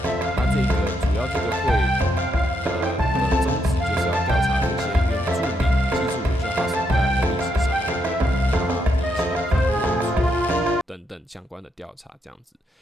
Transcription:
Already playing: upright bass F2
0.04 upright piano C4 F4 A4, accordion E5, bombo rim, high conga, high timbale, short guiro
0.21 accordion F5, bombo rim, high timbale, short guiro
0.37 upright bass C2, accordion F5, bombo low, bombo rim, high conga, low conga, high timbale, long guiro
0.69 upright bass F2, upright piano C4 F4 A4, bombo low, bombo rim, high conga, high timbale, short guiro
0.87 bombo rim, high timbale, short guiro
1.03 upright bass F2, bombo low, bombo rim, high conga, low conga, high timbale, long guiro
1.20 accordion F5
1.34 upright piano C4 F4 A4, bombo rim, high conga, high timbale, short guiro
1.52 accordion A5, bombo rim, high timbale, short guiro
1.67 upright bass C2, accordion G5, bombo low, bombo rim, high conga, low conga, high timbale, long guiro
2.00 upright bass F2, upright piano C4 F4 C5, bombo rim, high conga, low conga, high timbale, low timbale, short guiro
2.17 accordion F5, bombo rim, high timbale, short guiro
2.33 upright bass F2, accordion F5, bombo low, bombo rim, high conga, high timbale, long guiro
2.50 accordion F5
2.66 upright piano C4 F4 A4, accordion F5, bombo rim, high conga, high timbale, short guiro
2.82 accordion G5, bombo rim, high timbale, short guiro
2.98 upright bass C2, accordion A5, bombo low, bombo rim, high conga, low conga, long guiro
3.15 high conga, low timbale
3.31 upright bass F2, upright piano C4 F4 A4, bombo low, bombo rim, high conga, low timbale, short guiro
3.47 bombo rim, low conga, low timbale, short guiro
3.64 upright bass F2, bombo low, bombo rim, high conga, low conga, high timbale, long guiro
3.81 accordion F5
3.96 upright piano C4 F4 A4, bombo rim, high conga, high timbale, short guiro
4.12 accordion A5, bombo rim, high timbale, short guiro
4.29 upright bass C2, accordion G5, bombo low, bombo rim, high conga, low conga, high timbale, long guiro
4.61 upright bass F2, upright piano C4 F4 A4, bombo rim, high conga, low conga, high timbale, short guiro
4.77 accordion F5, bombo rim, high timbale, short guiro
4.94 upright bass F2, accordion F5, bombo low, bombo rim, high conga, high timbale, long guiro
5.10 accordion D5
5.26 upright piano C4 F4 A4, accordion E5, bombo rim, high conga, high timbale, short guiro
5.43 accordion F5, bombo rim, high timbale, short guiro
5.59 upright bass C2, accordion F5, bombo low, bombo rim, high conga, low conga, high timbale, long guiro
5.91 upright bass F2, upright piano C4 F4 A4, bombo rim, high conga, high timbale, low timbale, short guiro
6.08 bombo rim, high timbale, short guiro
6.24 upright bass F2, bombo low, bombo rim, high conga, low conga, high timbale, long guiro
6.42 accordion F5
6.57 upright piano C4 F4 A4, bombo rim, high conga, high timbale, short guiro
6.74 accordion A5, bombo rim, high timbale, short guiro
6.90 upright bass C2, accordion G5, bombo low, bombo rim, high conga, low conga, high timbale, long guiro
7.22 upright bass F2, upright piano C4 F4 A4, bombo rim, high conga, high timbale, short guiro
7.39 accordion F5, bombo rim, high timbale, short guiro
7.55 upright bass F2, accordion F5, bombo low, bombo rim, high conga, high timbale, long guiro
7.72 accordion G5
7.88 upright piano C4 F4 A4, accordion F5, bombo rim, high conga, high timbale, short guiro
8.04 accordion E5, bombo rim, high timbale, short guiro
8.20 upright bass C2, accordion F5, bombo low, bombo rim, high conga, low conga, low timbale, long guiro
8.53 upright bass F2, upright piano C4 F4 A4, bombo rim, high conga, low timbale, short guiro
8.70 bombo rim, low timbale, short guiro
8.86 upright bass F2, bombo low, bombo rim, cowbell, high conga, long guiro
9.03 accordion D#5
9.18 upright piano C4 F4 A4, bombo rim, high conga, short guiro
9.31 accordion E5, bombo rim
9.36 accordion F5, short guiro
9.51 upright bass F2, accordion C5, bombo low, bombo rim, cowbell, high conga, low conga, long guiro
9.68 upright bass A2, accordion G#4
9.83 upright bass A2, upright piano C4 F4 A4, bombo rim, high conga, short guiro
10.00 accordion F4, bombo rim, short guiro
10.14 upright bass A#1, accordion E4, bombo low, bombo rim, cowbell, high conga, low conga, long guiro
10.18 accordion F4
10.49 upright piano D4 F4 A#4, bombo rim, high conga, short guiro
10.66 bombo rim, short guiro

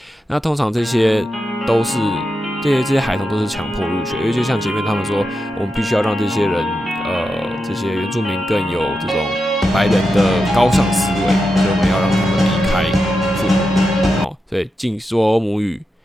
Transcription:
0.78 clean electric guitar A#2
1.33 clean electric guitar G#3
1.61 clean electric guitar C#4
1.88 clean electric guitar D#3
2.16 clean electric guitar G#3
2.44 clean electric guitar F4
2.72 clean electric guitar C#4
2.99 clean electric guitar A#2
3.54 clean electric guitar G#3
3.82 clean electric guitar C#4
4.10 clean electric guitar D#3
4.38 clean electric guitar G#3
4.66 clean electric guitar F4
4.93 clean electric guitar C#4
5.20 clean electric guitar A#2
5.75 clean electric guitar A#3
6.03 clean electric guitar C#4
6.31 clean electric guitar D#3
6.59 clean electric guitar A#3
6.86 clean electric guitar F#4
7.14 clean electric guitar C#4
7.42 clean electric guitar A#2
7.97 clean electric guitar A#3
8.25 clean electric guitar C#4
8.52 clean electric guitar D#3
8.81 clean electric guitar A#3
9.08 clean electric guitar F#4, lead electric guitar C#5
9.35 clean electric guitar C#4
9.62 picked electric bass A#1, clean electric guitar A#2, lead electric guitar D#5, kick, snare
9.90 clean electric guitar G#3, lead electric guitar F5, snare
10.04 snare
10.17 clean electric guitar D#3, snare
10.37 lead electric guitar D#5
10.45 clean electric guitar C#4, lead electric guitar G#5, snare
10.73 clean electric guitar F4, lead electric guitar F5, kick, snare
11.01 clean electric guitar C#4, snare
11.14 snare
11.28 clean electric guitar D#3, lead electric guitar D#5, snare
11.56 clean electric guitar C#4, snare
11.83 picked electric bass A#1, clean electric guitar A#2, lead electric guitar C#5, kick, snare
12.11 clean electric guitar G#3, snare
12.24 snare
12.38 clean electric guitar D#3, snare
12.66 clean electric guitar C#4, snare
12.93 clean electric guitar F4, kick, snare
13.21 clean electric guitar C#4, snare
13.35 snare
13.48 clean electric guitar D#3, lead electric guitar C#5, snare
13.76 clean electric guitar C#4, snare
14.03 picked electric bass A#1, clean electric guitar A#2, lead electric guitar D#5, kick, snare

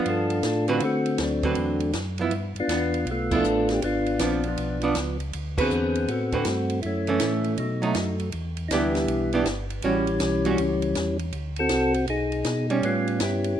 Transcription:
Already playing: hollow-body jazz guitar F3 B3
0.06 tonewheel organ G2 D4 A4, ride
0.10 tonewheel organ F4
0.30 ride
0.43 tonewheel organ A2, snare, hi-hat pedal, ride
0.68 hollow-body jazz guitar D3 C4 F#4 B4, ride
0.79 tonewheel organ D3 F4, ride
0.83 tonewheel organ A3 C4 F#4
1.06 ride
1.18 tonewheel organ D2 F#3 A3, snare, hi-hat pedal, ride
1.23 tonewheel organ D4
1.43 hollow-body jazz guitar D3 C4 F#4 B4, kick, ride
1.55 tonewheel organ E2, ride
1.80 ride
1.93 tonewheel organ F#2, snare, hi-hat pedal, ride
2.18 hollow-body jazz guitar F3 B3 E4, ride
2.31 tonewheel organ G2, ride
2.55 tonewheel organ G2, ride
2.60 tonewheel organ B3 D4 F4
2.68 tonewheel organ E2, hollow-body jazz guitar B3, snare, hi-hat pedal, ride
2.94 ride
3.06 tonewheel organ B1, ride
3.11 tonewheel organ A3 B3 F4
3.31 hollow-body jazz guitar F3 B3 E4, tonewheel organ D4 F4, kick, crash
3.36 tonewheel organ A4
3.44 tonewheel organ A1, hi-hat pedal
3.69 tonewheel organ G4, snare, ride
3.82 tonewheel organ G#1 B3 D4 F4, ride
4.06 ride
4.19 tonewheel organ A#1, hollow-body jazz guitar F3 B3 D4, snare, hi-hat pedal, ride
4.24 tonewheel organ C4
4.44 ride
4.48 tonewheel organ F3 B3 D4
4.57 tonewheel organ B1, ride
4.82 hollow-body jazz guitar F3 B3 D4, ride
4.95 tonewheel organ C#2, snare, hi-hat pedal, ride
5.20 ride
5.33 tonewheel organ D2, ride
5.58 hollow-body jazz guitar D3 F#4 B4, tonewheel organ B3 G#4, kick, crash
5.62 tonewheel organ C4
5.71 tonewheel organ E2, hi-hat pedal
5.95 ride
6.08 tonewheel organ A2 A3 C4 F#4, ride
6.32 hollow-body jazz guitar D3 C4 F#4 B4, kick, ride
6.45 tonewheel organ G2, snare, hi-hat pedal, ride
6.70 ride
6.82 tonewheel organ F#2 A3 E4, ride
6.86 tonewheel organ C#4
7.07 hollow-body jazz guitar E3 A3 C#4, ride
7.20 tonewheel organ A2, snare, hi-hat pedal, ride
7.44 ride
7.58 tonewheel organ B2 F#3 A3 D#4, ride
7.82 hollow-body jazz guitar F#3 A3 D#4, ride
7.95 tonewheel organ F#2, snare, hi-hat pedal, ride
8.20 ride
8.32 tonewheel organ E2, ride
8.57 ride
8.68 tonewheel organ D2 D#4, hollow-body jazz guitar E3, snare, hi-hat pedal, ride
8.73 tonewheel organ G3 B3 E4, hollow-body jazz guitar B3 D4 G4
8.95 snare, ride
9.08 tonewheel organ B1, ride
9.33 hollow-body jazz guitar E3 B3 D4 G4, ride
9.45 tonewheel organ G1, snare, hi-hat pedal, ride
9.70 ride
9.82 tonewheel organ A1 E3 G3 C#4, hollow-body jazz guitar G3 C#4 F#4, ride
10.07 ride
10.20 tonewheel organ B1, snare, hi-hat pedal, ride
10.45 hollow-body jazz guitar G3 C#4 F#4, ride
10.58 tonewheel organ C#2, ride
10.82 ride
10.95 tonewheel organ E2, snare, hi-hat pedal, ride
11.19 ride
11.33 tonewheel organ D2, ride
11.56 tonewheel organ C4 F#4 A4, ride
11.69 tonewheel organ C2, snare, hi-hat pedal, ride
11.94 ride
12.08 tonewheel organ B1 D#4 G#4, ride
12.32 ride
12.45 tonewheel organ B2, snare, hi-hat pedal, ride
12.70 hollow-body jazz guitar G3 C#4, ride
12.83 tonewheel organ A2 B3 C#4 F4, ride
13.08 ride
13.20 tonewheel organ G2 C#4 E4 G4, snare, hi-hat pedal, ride
13.44 ride

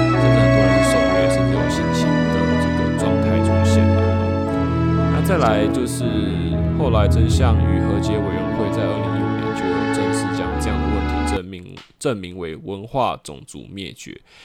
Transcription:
Already playing: harp B2 D4 F#4 D5, viola section F#3 B3, french horn section E4, violin section E5, cor anglais E5
0.10 double bass section B1, cello section B2, bassoon F#3, viola section D4, harp B4, violin section C#5 C#6, flute E5
0.14 viola section D3, french horn section C#4, clarinet D4, cor anglais C#5
0.38 viola section F#3 B3
0.60 viola section D3 D4, bassoon F#3, clarinet D4, harp D5
0.85 viola section F#3 B3
1.08 viola section D3 D4, bassoon F#3, clarinet D4, harp F#4
1.32 viola section F#3 B3
1.54 double bass section E1, cello section E2, harp E2, bassoon G#3, viola section B3 D4, french horn section B3, clarinet D4, violin section B4 B5, cor anglais B4
1.58 flute D5
1.78 viola section G#3 E4
2.01 bassoon G#3, viola section B3 D4, harp D4, clarinet D4
2.25 viola section G#3 E4
2.50 bassoon G#3, viola section B3 D4, clarinet D4, harp E4 G#4
2.75 viola section G#3 E4
2.98 double bass section F#1, harp F#2, cello section F#2, viola section F#3 C#4, bassoon A3, french horn section A3, clarinet C#4, cor anglais A4, violin section A4 A5, flute C#5
3.23 viola section A3 E4
3.46 viola section F#3 C#4, bassoon A3, clarinet C#4, harp C#4
3.71 viola section A3 E4
3.96 viola section F#3 C#4, bassoon A3, clarinet C#4, harp A4
4.21 viola section A3 E4
4.47 double bass section E1, cello section E2, harp E2, french horn section E3, viola section E3 C#4, bassoon A3, clarinet C#4, violin section E4 E5, cor anglais E4, flute A4
4.72 viola section A3 E4
4.97 viola section E3 C#4, bassoon A3, harp C#4, clarinet C#4
5.23 viola section A3 E4
5.49 viola section E3 C#4, bassoon A3, clarinet C#4, harp E4 A4
5.75 viola section A3 E4
6.01 double bass section E1, harp E2, timpani E2, cello section B2, bassoon G#3, clarinet B3, viola section B3 E4
6.12 timpani E2
6.20 timpani E2
6.28 timpani E2, viola section G#3 G#4
6.36 timpani E2
6.44 timpani E2
6.51 timpani E2, cello section G#2, bassoon G#3, clarinet B3, harp B3, viola section B3 E4
6.60 timpani E2
6.67 timpani E2
6.76 timpani E2, viola section G#3 G#4
6.84 timpani E2
6.92 timpani E2
6.98 timpani E2, bassoon G#3
7.04 timpani E2, cello section F#2, clarinet B3, viola section B3 E4, harp E4 G#4
7.15 timpani E2
7.23 timpani E2
7.30 timpani E2, viola section G#3 G#4
7.39 timpani E2
7.46 timpani E2
7.53 double bass section A1, cello section A2, harp A2, viola section A3 C#4, bassoon C#4, french horn section C#4 E4, clarinet E4, cor anglais A5, flute C#6
7.80 harp E4
8.03 clarinet D4, violin section E4, bassoon E4, harp A4
8.30 harp E4
8.56 clarinet C#4, bassoon D4, harp A4
8.82 harp E4
9.06 bassoon C#4, violin section A4, harp A4, cor anglais F#5
9.31 harp E4
9.56 harp A4
9.80 harp G#4
10.03 harp A4
10.28 harp E4
10.51 double bass section D2, cello section D2, harp D3, bassoon B3, clarinet B3, french horn section B3 F#4, viola section B3 D4, violin section G#4, cor anglais G#5, flute E6
10.75 harp F#4
10.99 harp B4, cor anglais F#5

